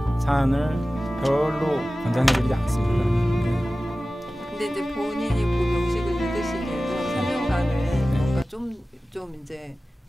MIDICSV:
0, 0, Header, 1, 6, 480
1, 0, Start_track
1, 0, Tempo, 873362
1, 31, Time_signature, 6, 3, 24, 8
1, 4628, End_track
2, 0, Start_track
2, 0, Title_t, "Glass harmonica"
2, 0, Program_c, 0, 92
2, 0, Note_on_c, 0, 69, 51
2, 0, Note_on_c, 0, 81, 43
2, 0, Note_on_c, 0, 86, 53
2, 32, Note_on_c, 0, 74, 48
2, 2172, Note_off_c, 0, 74, 0
2, 2175, Note_off_c, 0, 69, 0
2, 2175, Note_off_c, 0, 81, 0
2, 2175, Note_off_c, 0, 86, 0
2, 2913, Note_on_c, 0, 70, 58
2, 2913, Note_on_c, 0, 84, 69
2, 2916, Note_on_c, 0, 72, 55
2, 4338, Note_off_c, 0, 70, 0
2, 4338, Note_off_c, 0, 84, 0
2, 4353, Note_on_c, 0, 74, 57
2, 4354, Note_on_c, 0, 84, 69
2, 4355, Note_on_c, 0, 67, 64
2, 4628, Note_off_c, 0, 67, 0
2, 4628, Note_off_c, 0, 72, 0
2, 4628, Note_off_c, 0, 74, 0
2, 4628, Note_off_c, 0, 84, 0
2, 4628, End_track
3, 0, Start_track
3, 0, Title_t, "Cello"
3, 0, Program_c, 1, 42
3, 287, Note_on_c, 1, 60, 60
3, 528, Note_on_c, 1, 64, 75
3, 536, Note_off_c, 1, 60, 0
3, 1237, Note_on_c, 1, 62, 71
3, 1245, Note_off_c, 1, 64, 0
3, 1480, Note_on_c, 1, 65, 81
3, 1489, Note_off_c, 1, 62, 0
3, 2193, Note_off_c, 1, 65, 0
3, 2196, Note_on_c, 1, 62, 81
3, 2923, Note_on_c, 1, 65, 102
3, 2931, Note_off_c, 1, 62, 0
3, 3402, Note_on_c, 1, 64, 93
3, 3410, Note_off_c, 1, 65, 0
3, 3645, Note_on_c, 1, 62, 101
3, 3653, Note_off_c, 1, 64, 0
3, 4361, Note_on_c, 1, 60, 92
3, 4369, Note_off_c, 1, 62, 0
3, 4628, Note_off_c, 1, 60, 0
3, 4628, End_track
4, 0, Start_track
4, 0, Title_t, "Clean electric guitar"
4, 0, Program_c, 2, 27
4, 2914, Note_on_c, 2, 53, 75
4, 3035, Note_on_c, 2, 60, 54
4, 3153, Note_on_c, 2, 65, 68
4, 3266, Note_off_c, 2, 53, 0
4, 3273, Note_on_c, 2, 53, 62
4, 3393, Note_off_c, 2, 60, 0
4, 3395, Note_on_c, 2, 60, 55
4, 3511, Note_off_c, 2, 65, 0
4, 3517, Note_on_c, 2, 65, 59
4, 3630, Note_off_c, 2, 53, 0
4, 3636, Note_on_c, 2, 53, 78
4, 3756, Note_off_c, 2, 60, 0
4, 3758, Note_on_c, 2, 60, 54
4, 3870, Note_off_c, 2, 65, 0
4, 3876, Note_on_c, 2, 65, 56
4, 3991, Note_off_c, 2, 53, 0
4, 3998, Note_on_c, 2, 53, 60
4, 4115, Note_off_c, 2, 60, 0
4, 4117, Note_on_c, 2, 60, 55
4, 4230, Note_off_c, 2, 65, 0
4, 4237, Note_on_c, 2, 65, 64
4, 4355, Note_off_c, 2, 53, 0
4, 4357, Note_on_c, 2, 55, 75
4, 4403, Note_off_c, 2, 65, 0
4, 4476, Note_off_c, 2, 60, 0
4, 4478, Note_on_c, 2, 60, 55
4, 4600, Note_on_c, 2, 62, 62
4, 4628, Note_off_c, 2, 55, 0
4, 4628, Note_off_c, 2, 60, 0
4, 4628, Note_off_c, 2, 62, 0
4, 4628, End_track
5, 0, Start_track
5, 0, Title_t, "Steel-string acoustic guitar"
5, 0, Program_c, 3, 25
5, 0, Note_on_c, 3, 55, 49
5, 0, Note_on_c, 3, 58, 47
5, 0, Note_on_c, 3, 69, 59
5, 36, Note_on_c, 3, 46, 63
5, 39, Note_on_c, 3, 62, 53
5, 80, Note_off_c, 3, 55, 0
5, 159, Note_on_c, 3, 53, 42
5, 270, Note_off_c, 3, 62, 0
5, 276, Note_on_c, 3, 62, 50
5, 397, Note_off_c, 3, 53, 0
5, 399, Note_on_c, 3, 53, 57
5, 515, Note_off_c, 3, 58, 0
5, 518, Note_on_c, 3, 57, 45
5, 633, Note_off_c, 3, 62, 0
5, 639, Note_on_c, 3, 62, 51
5, 755, Note_off_c, 3, 46, 0
5, 756, Note_off_c, 3, 62, 0
5, 763, Note_on_c, 3, 62, 49
5, 879, Note_off_c, 3, 53, 0
5, 882, Note_on_c, 3, 53, 43
5, 991, Note_off_c, 3, 62, 0
5, 998, Note_on_c, 3, 62, 53
5, 1115, Note_off_c, 3, 53, 0
5, 1117, Note_on_c, 3, 53, 46
5, 1232, Note_off_c, 3, 57, 0
5, 1238, Note_on_c, 3, 57, 48
5, 1352, Note_off_c, 3, 62, 0
5, 1359, Note_on_c, 3, 62, 53
5, 1473, Note_off_c, 3, 62, 0
5, 1478, Note_on_c, 3, 46, 61
5, 1480, Note_on_c, 3, 62, 53
5, 1495, Note_off_c, 3, 69, 0
5, 1598, Note_off_c, 3, 53, 0
5, 1601, Note_on_c, 3, 53, 48
5, 1714, Note_off_c, 3, 62, 0
5, 1721, Note_on_c, 3, 62, 52
5, 1833, Note_off_c, 3, 53, 0
5, 1835, Note_on_c, 3, 53, 49
5, 1951, Note_off_c, 3, 57, 0
5, 1957, Note_on_c, 3, 57, 42
5, 2071, Note_off_c, 3, 62, 0
5, 2078, Note_on_c, 3, 62, 48
5, 2243, Note_off_c, 3, 57, 0
5, 2244, Note_off_c, 3, 46, 0
5, 2244, Note_off_c, 3, 62, 0
5, 2518, Note_off_c, 3, 53, 0
5, 2917, Note_on_c, 3, 46, 72
5, 3154, Note_on_c, 3, 53, 55
5, 3398, Note_on_c, 3, 58, 57
5, 3639, Note_on_c, 3, 60, 57
5, 3871, Note_off_c, 3, 58, 0
5, 3878, Note_on_c, 3, 58, 56
5, 4117, Note_off_c, 3, 60, 0
5, 4119, Note_on_c, 3, 60, 60
5, 4354, Note_off_c, 3, 46, 0
5, 4359, Note_on_c, 3, 48, 80
5, 4401, Note_off_c, 3, 53, 0
5, 4403, Note_off_c, 3, 58, 0
5, 4596, Note_on_c, 3, 55, 59
5, 4628, Note_off_c, 3, 48, 0
5, 4628, Note_off_c, 3, 55, 0
5, 4628, Note_off_c, 3, 60, 0
5, 4628, End_track
6, 0, Start_track
6, 0, Title_t, "Fingered electric bass"
6, 0, Program_c, 4, 33
6, 31, Note_on_c, 4, 34, 80
6, 1210, Note_off_c, 4, 34, 0
6, 1230, Note_on_c, 4, 33, 68
6, 1457, Note_off_c, 4, 33, 0
6, 1470, Note_on_c, 4, 34, 78
6, 2170, Note_off_c, 4, 34, 0
6, 2911, Note_on_c, 4, 34, 90
6, 4090, Note_off_c, 4, 34, 0
6, 4115, Note_on_c, 4, 34, 77
6, 4339, Note_off_c, 4, 34, 0
6, 4355, Note_on_c, 4, 36, 96
6, 4628, Note_off_c, 4, 36, 0
6, 4628, End_track
0, 0, End_of_file